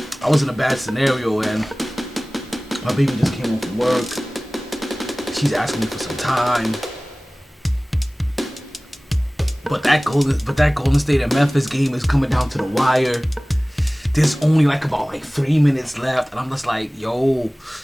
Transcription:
0.33 kick loud
0.33 snare medium
0.33 closed hi-hat medium
0.70 kick loud
0.70 snare medium
0.70 closed hi-hat medium
0.88 cross-stick medium
1.07 kick medium
1.07 snare medium
1.07 closed hi-hat medium
1.43 kick loud
1.43 snare medium
1.43 closed hi-hat medium
1.71 cross-stick soft
1.80 kick loud
1.80 snare medium
1.80 closed hi-hat medium
1.98 snare medium
2.16 kick loud
2.16 snare medium
2.16 closed hi-hat medium
2.35 snare medium
2.53 kick loud
2.53 snare medium
2.53 closed hi-hat medium
2.71 snare medium
2.89 kick loud
2.89 snare medium
2.89 closed hi-hat medium
3.08 snare medium
3.26 kick loud
3.26 snare medium
3.26 closed hi-hat medium
3.44 snare medium
3.62 kick loud
3.62 snare medium
3.62 closed hi-hat medium
3.81 snare soft
3.83 snare soft
3.86 snare soft
3.88 snare medium
3.90 snare medium
3.93 snare medium
3.95 snare medium
3.97 kick loud
3.97 snare medium
3.97 closed hi-hat soft
4.02 closed hi-hat soft
4.04 closed hi-hat soft
4.06 closed hi-hat soft
4.09 closed hi-hat medium
4.11 closed hi-hat medium
4.13 closed hi-hat medium
4.15 snare medium
4.15 closed hi-hat medium
4.36 kick loud
4.36 snare medium
4.36 closed hi-hat medium
4.54 snare medium
4.72 kick loud
4.72 snare medium
4.72 closed hi-hat medium
4.82 snare medium
4.91 snare medium
5.00 snare medium
5.09 kick loud
5.09 snare loud
5.09 closed hi-hat medium
5.19 snare medium
5.27 snare loud
5.37 snare medium
5.45 kick loud
5.45 snare loud
5.45 closed hi-hat medium
5.55 snare medium
5.69 snare loud
5.73 snare medium
5.82 kick loud
5.82 snare loud
5.82 closed hi-hat medium
5.92 snare medium
6.00 snare loud
6.10 snare medium
6.19 kick loud
6.19 snare loud
6.19 closed hi-hat medium
6.28 snare medium
6.37 snare loud
6.37 closed hi-hat soft
6.47 snare medium
6.55 kick loud
6.55 snare loud
6.55 closed hi-hat medium
6.65 snare loud
6.74 snare loud
6.74 closed hi-hat soft
6.83 snare medium
7.65 kick loud
7.65 open hi-hat medium
7.93 kick loud
8.02 closed hi-hat medium
8.20 kick medium
8.38 snare loud
8.38 closed hi-hat medium
8.57 closed hi-hat soft
8.75 closed hi-hat medium
8.93 closed hi-hat soft
9.11 kick loud
9.11 open hi-hat medium
9.39 kick loud
9.39 snare soft
9.48 closed hi-hat medium
9.66 cross-stick medium
9.85 snare loud
9.85 closed hi-hat medium
10.03 closed hi-hat soft
10.13 open hi-hat soft
10.21 closed hi-hat medium
10.31 kick medium
10.40 closed hi-hat soft
10.49 cross-stick medium
10.58 kick loud
10.58 open hi-hat medium
10.86 kick loud
10.94 closed hi-hat medium
11.13 kick medium
11.31 snare loud
11.31 closed hi-hat medium
11.49 closed hi-hat soft
11.68 closed hi-hat medium
11.86 closed hi-hat soft
12.04 kick loud
12.04 open hi-hat medium
12.32 kick loud
12.32 snare soft
12.41 closed hi-hat medium
12.59 cross-stick medium
12.77 snare loud
12.77 closed hi-hat medium
12.96 closed hi-hat soft
13.05 open hi-hat soft
13.14 closed hi-hat medium
13.23 kick medium
13.32 closed hi-hat soft
13.37 cross-stick soft
13.51 kick loud
13.51 open hi-hat medium
13.78 kick loud
13.87 closed hi-hat medium
14.05 kick medium
14.24 snare loud
14.24 closed hi-hat medium
14.42 closed hi-hat soft

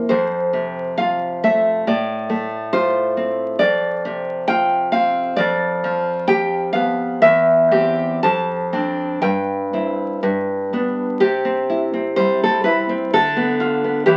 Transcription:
0.00 0.10 A#3 soft
0.00 0.10 E4 soft
0.09 1.83 F2 medium
0.09 0.95 C5 medium
0.53 1.87 C3 soft
0.98 1.87 F4 soft
0.98 1.41 F5 medium
1.44 1.88 A3 soft
1.44 1.86 E5 medium
1.87 3.57 A2 medium
1.87 2.70 D5 medium
2.30 3.60 A3 soft
2.73 3.61 F4 soft
2.73 3.57 C5 medium
3.17 3.61 C4 soft
3.59 5.33 F2 medium
3.59 4.44 D5 medium
4.05 5.37 C3 soft
4.48 5.38 F4 medium
4.48 4.90 G5 medium
4.92 5.37 C4 soft
4.92 5.35 F5 medium
5.36 7.18 F2 medium
5.36 6.24 D5 medium
5.84 7.22 F3 medium
6.28 7.22 G4 medium
6.28 6.72 G5 medium
6.73 7.21 B3 soft
6.73 7.19 F5 medium
7.22 8.21 E2 medium
7.22 8.20 E5 medium
7.71 8.19 C4 soft
7.71 8.20 G4 medium
8.23 9.21 F2 medium
8.23 9.20 A5 medium
8.73 9.19 C4 soft
8.73 9.20 D4 soft
9.22 10.20 G2 medium
9.22 10.69 G5 medium
9.73 10.19 C4 soft
9.73 10.20 E4 soft
10.23 11.20 G2 medium
10.73 11.19 B3 soft
10.73 11.19 D4 soft
11.20 13.09 C3 medium
11.20 12.14 G4 medium
11.45 11.92 C4 soft
11.70 12.64 E4 soft
11.93 12.42 C4 soft
12.16 13.13 G3 medium
12.16 12.41 C5 medium
12.43 12.88 C4 soft
12.43 12.63 A4 medium
12.64 13.13 E4 soft
12.64 13.11 B4 medium
12.89 13.13 C4 medium
13.13 14.04 D3 medium
13.13 14.03 A4 medium
13.36 13.83 B3 soft
13.60 14.07 F4 medium
13.84 14.05 B3 soft
14.06 14.16 E3 medium
14.06 14.16 G4 medium

